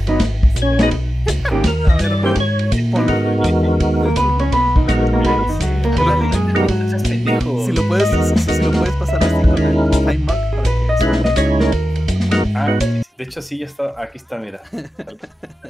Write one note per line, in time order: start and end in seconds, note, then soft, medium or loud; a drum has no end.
0.00 0.19 G1 medium
0.07 0.19 F#3 medium
0.07 0.19 B3 medium
0.07 0.20 D#4 loud
0.07 ride soft
0.19 0.55 G#1 medium
0.19 kick soft
0.19 snare soft
0.19 ride medium
0.43 kick medium
0.56 0.91 A#1 medium
0.56 kick soft
0.56 hi-hat pedal medium
0.56 ride medium
0.62 0.82 C#4 medium
0.62 0.82 C#5 medium
0.79 0.91 F#3 medium
0.79 0.91 B3 medium
0.79 0.91 D#4 medium
0.79 0.89 D#4 medium
0.79 0.89 G#4 medium
0.79 snare medium
0.79 ride medium
0.83 0.90 B4 medium
0.83 0.90 D#5 loud
0.91 1.27 B1 medium
0.91 kick soft
0.91 ride medium
1.28 1.40 C#2 loud
1.28 kick soft
1.28 hi-hat pedal medium
1.28 ride medium
1.39 1.52 B1 medium
1.51 1.63 G#1 medium
1.51 1.63 D#3 medium
1.51 1.63 A#3 medium
1.51 1.63 C#4 medium
1.51 1.63 G4 medium
1.64 1.99 D#2 medium
1.64 1.88 A#4 medium
1.64 kick soft
1.64 snare soft
1.64 ride medium
1.87 2.01 D#5 loud
1.87 kick medium
1.99 2.35 G2 medium
1.99 kick soft
1.99 hi-hat pedal soft
1.99 ride medium
2.04 2.25 D5 medium
2.23 2.35 D#3 medium
2.23 2.35 A#3 medium
2.23 2.35 C#4 medium
2.23 2.35 G4 medium
2.23 2.37 C5 medium
2.35 2.71 G#2 medium
2.35 kick soft
2.35 ride medium
2.40 2.72 C#5 loud
2.59 ride soft
2.72 3.07 A#2 loud
2.72 kick soft
2.72 hi-hat pedal medium
2.72 ride medium
2.95 3.07 F#3 medium
2.95 3.07 B3 medium
2.95 3.08 D#4 medium
2.95 ride soft
3.08 3.43 G#2 medium
3.08 4.09 G#3 medium
3.08 4.09 B3 medium
3.08 4.09 D#4 medium
3.08 4.09 F#4 soft
3.08 4.09 A#4 medium
3.08 kick soft
3.08 ride medium
3.44 3.79 E2 medium
3.44 kick soft
3.44 hi-hat pedal soft
3.44 ride medium
3.80 4.15 D#2 medium
3.80 kick soft
3.80 ride medium
4.05 4.17 A#3 medium
4.05 4.17 A#4 medium
4.16 4.51 C#2 medium
4.16 4.40 B3 medium
4.16 4.39 B4 medium
4.16 kick soft
4.16 hi-hat pedal medium
4.16 ride medium
4.39 4.53 C#4 medium
4.39 4.52 C#5 medium
4.39 ride soft
4.52 4.87 B1 medium
4.52 4.76 B3 medium
4.52 4.75 B4 medium
4.52 kick soft
4.52 ride medium
4.76 4.88 D#3 soft
4.76 4.88 D#4 soft
4.76 kick medium
4.88 5.23 A#1 medium
4.88 5.11 F#3 medium
4.88 5.43 G#3 medium
4.88 5.43 B3 medium
4.88 5.43 D#4 medium
4.88 5.43 F#4 medium
4.88 5.11 F#4 medium
4.88 5.43 A#4 medium
4.88 kick soft
4.88 hi-hat pedal medium
4.88 ride medium
5.13 5.25 A#3 medium
5.13 5.25 A#4 medium
5.24 5.36 B1 medium
5.24 5.48 B3 medium
5.24 5.48 B4 medium
5.24 kick soft
5.24 ride medium
5.35 5.48 G#1 medium
5.47 5.59 F#1 medium
5.47 5.61 D#3 soft
5.47 5.61 D#4 medium
5.60 5.95 C#2 medium
5.60 5.84 F#3 medium
5.60 5.84 F#4 medium
5.60 kick soft
5.60 hi-hat pedal medium
5.60 ride medium
5.83 5.97 A#3 medium
5.83 5.97 A#4 medium
5.83 ride soft
5.96 6.31 D#2 medium
5.96 6.20 B3 medium
5.96 6.20 B4 medium
5.96 kick soft
5.96 ride medium
6.21 6.33 A#3 medium
6.21 6.33 A#4 medium
6.32 6.67 F#2 medium
6.32 6.56 G#3 medium
6.32 6.56 G#4 medium
6.32 kick soft
6.32 hi-hat pedal medium
6.32 ride medium
6.55 6.69 G3 medium
6.55 6.67 G#3 medium
6.55 6.67 B3 medium
6.55 6.67 D#4 medium
6.55 6.67 F#4 medium
6.55 6.68 G4 medium
6.55 6.68 A#4 medium
6.55 ride soft
6.68 7.04 G#2 medium
6.68 7.37 F#3 medium
6.68 7.37 F#4 medium
6.68 kick soft
6.68 ride medium
7.04 7.39 A#2 medium
7.04 kick soft
7.04 hi-hat pedal medium
7.04 ride medium
7.27 7.39 G#3 medium
7.27 7.39 B3 medium
7.27 7.39 D#4 medium
7.27 7.39 F#4 medium
7.27 7.40 A#4 medium
7.40 7.75 B2 medium
7.40 kick soft
7.40 ride medium
7.76 8.11 G#2 medium
7.76 8.00 B4 medium
7.76 kick soft
7.76 hi-hat pedal soft
7.76 ride medium
8.00 8.33 D#5 loud
8.00 ride medium
8.12 8.47 E2 medium
8.12 8.33 G#3 soft
8.12 8.34 B3 soft
8.12 8.34 D#4 soft
8.12 8.34 F#4 soft
8.12 8.34 A#4 medium
8.12 kick soft
8.36 snare medium
8.48 8.83 D#2 medium
8.48 8.84 G#3 medium
8.48 8.85 B3 medium
8.48 8.85 D#4 medium
8.48 8.85 F#4 medium
8.48 8.85 A#4 medium
8.48 kick soft
8.48 hi-hat pedal medium
8.48 ride medium
8.61 snare soft
8.73 snare soft
8.73 ride soft
8.85 9.20 C#2 medium
8.85 9.08 B4 medium
8.85 kick soft
8.85 ride medium
9.09 9.42 E5 medium
9.20 9.56 E2 medium
9.20 9.55 G#3 medium
9.20 9.55 C#4 soft
9.20 9.56 D#4 soft
9.20 9.56 E4 medium
9.20 9.56 B4 medium
9.20 kick soft
9.20 snare soft
9.20 hi-hat pedal medium
9.20 ride medium
9.44 kick medium
9.56 9.91 D#2 medium
9.56 10.11 G#3 medium
9.56 10.11 C#4 medium
9.56 10.11 D#4 medium
9.56 10.11 E4 medium
9.56 10.12 A#4 medium
9.56 kick soft
9.56 ride medium
9.92 10.27 C#2 medium
9.92 kick soft
9.92 hi-hat pedal medium
9.92 ride medium
10.28 10.64 G#1 medium
10.28 10.52 E5 medium
10.28 kick soft
10.28 ride medium
10.53 10.65 G#4 medium
10.64 11.00 A#1 medium
10.64 10.88 B4 medium
10.64 kick soft
10.64 hi-hat pedal soft
10.64 ride medium
10.89 11.02 D#5 loud
11.00 11.35 B1 medium
11.00 11.22 G#3 medium
11.00 11.22 C#4 medium
11.00 11.22 D#4 medium
11.00 11.22 E4 medium
11.00 11.23 B4 medium
11.00 11.24 E5 loud
11.00 kick soft
11.00 ride medium
11.12 snare soft
11.24 11.36 D#5 loud
11.24 snare soft
11.36 11.71 C#2 medium
11.36 11.73 G#3 medium
11.36 11.73 C#4 medium
11.36 11.73 D#4 medium
11.36 11.73 E4 medium
11.36 11.60 C#5 medium
11.36 11.73 C#5 medium
11.36 kick soft
11.36 hi-hat pedal medium
11.36 ride medium
11.60 12.06 A#4 medium
11.60 snare soft
11.72 12.08 D#2 medium
11.72 kick soft
11.72 ride medium
11.96 ride soft
12.08 12.43 F#2 medium
12.08 kick soft
12.08 hi-hat pedal medium
12.08 ride medium
12.20 snare soft
12.31 12.43 G#3 medium
12.31 12.43 B3 medium
12.31 12.44 D#4 medium
12.31 12.44 F#4 medium
12.31 12.44 A#4 medium
12.31 snare soft
12.31 ride medium
12.44 12.79 G#2 medium
12.44 kick soft
12.67 12.79 G#3 medium
12.67 12.79 B3 medium
12.67 12.79 D#4 medium
12.67 12.79 F#4 medium
12.67 12.80 B4 medium
12.80 13.03 A#2 medium
12.80 13.03 C#5 loud
12.80 kick soft
12.80 hi-hat pedal medium
12.80 ride medium